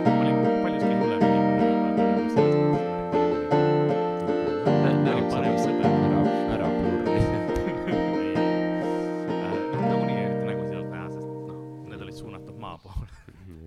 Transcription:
X:1
M:6/8
L:1/16
Q:3/8=51
K:Cdor
V:1 name="Steel-string acoustic guitar"
[C,G,B,EB]2 [G,B,EB]2 [G,B,EB] [B,EB] [C,G,B,EB]2 [G,B,EB]2 [G,B,EB] [B,EB] | [D,F,CDA]2 [F,CDA]2 [F,CDA] [CDA] [D,F,CDA]2 [F,CDA]2 [F,CDA] [CDA] | [G,,D,F,B,DG]2 [F,B,DG]2 [F,B,DG] [F,B,DG] [G,,D,F,B,DG]2 [F,B,DG]2 [F,B,DG] [F,B,DG] | [F,CEB]2 [F,CEB]2 [F,CEB] [CEB] [F,CEB]2 [F,CEB]2 [F,CEB] [CEB] |
[C,G,B,EB]12 |]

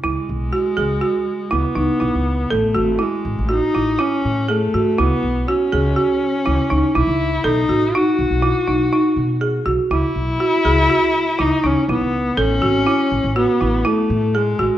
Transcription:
X:1
M:5/4
L:1/16
Q:1/4=122
K:C#m
V:1 name="Marimba"
E4 F2 G2 F4 E2 D2 E4 | A2 F2 E4 F2 E2 E4 G2 F2 | E4 F2 G2 F4 E2 D2 E4 | A2 F2 D4 E2 D2 D4 G2 F2 |
E4 F2 G2 F4 E2 D2 E4 | A2 F2 E4 F2 E2 E4 G2 F2 |]
V:2 name="Viola"
G,12 B,8 | A,4 G,4 D4 C4 A,4 | B,4 C12 E4 | D4 F12- F2 z2 |
E12 D2 C2 B,4 | C8 B,4 A,4 G,4 |]
V:3 name="Upright bass" clef=bass
C,, z B,,,2 z2 C,,2 z4 C,, z C,, z B,,, C,,3 | A,,,2 G,,,2 z2 A,,, A,,,2 z A,,,2 z2 A,,4 G,, z | C,, z B,,,2 z2 C,,2 z4 C,, z C,, z B,,, C,,3 | B,,,2 A,,,2 z2 B,,, B,,,2 z B,,,2 z2 B,,4 B,,, z |
C,, z B,,,2 z2 C,,2 z4 C,, z C,, z B,,, C,,3 | A,,,2 G,,,2 z2 A,,, A,,,2 z A,,,2 z2 A,,4 A,,, z |]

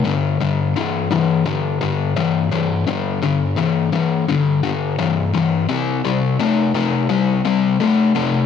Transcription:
X:1
M:4/4
L:1/8
Q:1/4=85
K:Cdor
V:1 name="Distorted electric guitar" clef=bass
[G,,D,] [G,,D,] [G,,=E,] [G,,E,] [G,,D,] [G,,D,] [G,,E,] [G,,E,] | [G,,D,] [G,,D,] [G,,=E,] [G,,E,] [G,,D,] [G,,D,] [G,,E,] [G,,E,] | [C,G,] [C,G,] [C,A,] [C,A,] [C,G,] [C,G,] [C,A,] [C,A,] |]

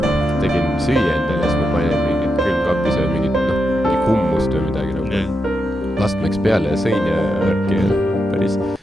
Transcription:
X:1
M:3/4
L:1/8
Q:1/4=126
K:Gdor
V:1 name="Grand piano"
d2 d2 c2 | d2 d2 c2 | d2 c2 A2 | G4 B2 |
d2 d2 c2 | B2 G2 z2 |]
V:2 name="Grand piano"
(3[D,,D,] F C (3F D C (3D C F, | (3[D,,D,] F C (3F D C (3D C F, | (3[C,,C,] C G, (3C G, C (3D C G, | (3[C,,C,] C G, (3C G, C (3D C G, |
G,, [G,B,D] [G,B,D] [G,B,D] [G,B,D] [G,B,D] | G,, [G,B,D] [G,B,D] [G,B,D] [G,B,D] [G,B,D] |]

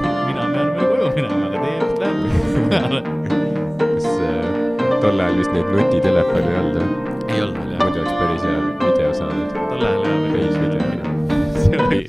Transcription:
X:1
M:4/4
L:1/16
Q:1/4=120
K:Fmix
V:1 name="Steel-string acoustic guitar"
F2 z D2 z C z3 D z3 C z | E2 z D2 z C z3 D z3 C z | F2 z D2 z C z3 D z3 C z | G2 z F2 z E z3 E z3 C z |
F2 z D2 z C z3 D z3 C z | E2 z D2 z C z3 D z3 C z |]
V:2 name="Upright piano"
[Dd]6 [Cc]6 [A,A]2 [B,B]2- | [B,B]4 z8 z2 [B,B]2- | [B,B]6 [Cc] [Dd] [Dd]6 [Cc]2 | [Cc]2 [B,B]8 z4 [Dd]2- |
[Dd]6 [Cc]6 [A,A]2 [B,B]2- | [B,B]4 z8 z2 [_C_c]2 |]
V:3 name="Upright piano"
[G,A,F]6 z8 z2 | [G,B,E]2 z8 [G,B,E]2 z4 | [F,B,D]2 z12 [E,B,D]2- | [E,B,D]4 [E,B,D]2 z8 z2 |
z2 [F,G,A,]6 [F,G,A,]2 z6 | z2 [E,G,B,]6 z4 [E,G,B,]2 z2 |]
V:4 name="Analog synth bass" clef=bass
F,,,2 F,,,2 F,,,2 G,,,2 F,,,2 F,,,2 F,,,2 F,,,2 | E,,2 E,,2 E,,2 F,,2 E,,2 E,,2 E,,2 E,,2 | B,,,2 B,,,2 B,,,2 C,,2 B,,,2 B,,,2 B,,,2 C,,2- | C,,2 C,,2 C,,2 C,,2 C,,2 C,,2 C,,2 C,,2 |
F,,,2 F,,,2 F,,,2 G,,,2 F,,,2 F,,,2 F,,,2 F,,,2 | E,,2 E,,2 E,,2 F,,2 E,,2 E,,2 E,,2 E,,2 |]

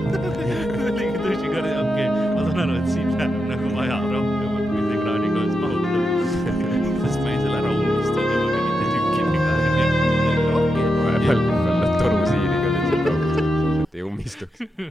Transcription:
X:1
M:3/4
L:1/8
Q:1/4=79
K:Fm
V:1 name="Viola"
B3 A E2 | C4 A2 | G3 F C2 | A3 c d2 |
c3 B G2 | E2 F2 G2 |]
V:2 name="Grand piano" clef=bass
(3C,, C, A, (3C E C (3A, C, A, | (3F,, C, A, (3C A, C (3A, C, A, | (3A,, A, F, (3C F, C (3F, A, F, | (3D,, A,, F, (3B, F B, (3F, A,, F, |
(3E,, B,, G, (3B, E B, (3G, B,, G, | (3F,, F, [A,C] (3D,, F, [B,D] (3E,, E, [B,D] |]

